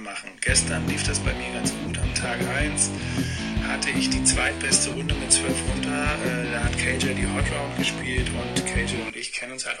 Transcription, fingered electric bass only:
0.49 0.85 E1 medium
0.88 1.23 G1 medium
1.26 1.62 B1 loud
1.65 1.83 A1 medium
1.84 2.02 E1 medium
2.03 2.21 E1 medium
2.22 2.58 B1 loud
2.60 2.96 G1 medium
3.00 3.17 E1 medium
3.18 3.36 E1 medium
3.38 3.56 A1 medium
3.57 3.92 A1 loud
3.95 4.31 C2 loud
4.33 4.69 E2 loud
4.72 4.90 D2 medium
4.92 5.10 A1 medium
5.10 5.28 A1 loud
5.29 5.65 E2 loud
5.68 6.04 C2 loud
6.07 6.24 A1 medium
6.25 6.43 A1 medium
6.44 6.62 D2 medium
6.64 7.00 E1 medium
7.02 7.38 G1 medium
7.41 7.77 B1 loud
7.79 7.97 A1 medium
7.99 8.17 E1 medium
8.18 8.36 E1 medium
8.38 8.73 B1 loud
8.75 8.93 G1 loud
8.95 9.10 A1 loud

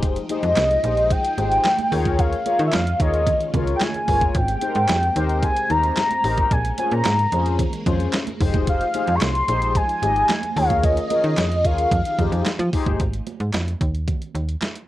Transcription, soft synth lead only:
0.31 1.13 D#5 loud
1.11 2.21 G5 loud
2.19 2.66 F5 loud
2.67 2.75 E5 medium
2.74 3.02 F5 medium
3.01 3.54 D#5 medium
3.75 3.84 G5 medium
3.82 4.38 G#5 medium
4.36 5.44 G5 loud
5.44 5.72 G#5 loud
5.71 5.97 A#5 loud
5.98 6.54 A#5 loud
6.53 6.79 G#5 loud
6.79 6.94 G#5 medium
6.93 7.73 A#5 medium
8.69 9.17 F5 loud
9.15 9.24 C#6 medium
9.23 9.78 C6 loud
9.77 10.59 G#5 loud
10.57 10.84 F5 loud
10.84 11.67 D#5 medium
11.66 12.73 F5 loud

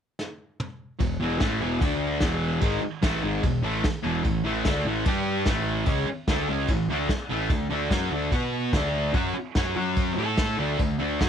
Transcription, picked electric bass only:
1.01 1.19 E1 medium
1.19 1.38 E1 loud
1.41 1.59 A1 medium
1.61 1.79 E1 medium
1.81 2.19 D2 loud
2.22 2.59 E1 medium
2.62 2.80 G#1 medium
2.80 muted picked electric bass stroke soft
3.03 3.22 A1 medium
3.23 3.42 G#1 loud
3.43 3.62 E1 medium
3.63 3.82 A1 medium
3.85 muted picked electric bass stroke soft
4.05 4.23 E1 loud
4.24 4.43 A1 medium
4.44 4.63 A1 loud
4.66 4.84 D2 medium
4.85 5.04 A1 loud
5.06 5.44 G2 medium
5.46 5.84 A1 medium
5.87 6.06 C#2 medium
6.07 muted picked electric bass stroke soft
6.28 6.47 D2 medium
6.48 6.67 C#2 loud
6.69 6.87 A1 medium
6.88 7.08 D2 medium
7.09 muted picked electric bass stroke soft
7.31 7.48 A1 loud
7.49 7.69 D2 medium
7.71 7.90 D2 loud
7.90 8.10 F#2 medium
8.11 8.31 D2 medium
8.32 8.70 B2 loud
8.73 9.12 D2 medium
9.15 9.34 F#2 loud
9.35 muted picked electric bass stroke soft
9.56 9.75 F#2 loud
9.77 10.15 F#2 loud
10.18 10.56 A2 loud
10.59 10.78 D2 loud
10.80 10.99 D2 medium
11.02 11.20 D2 loud
11.21 11.29 F#2 medium

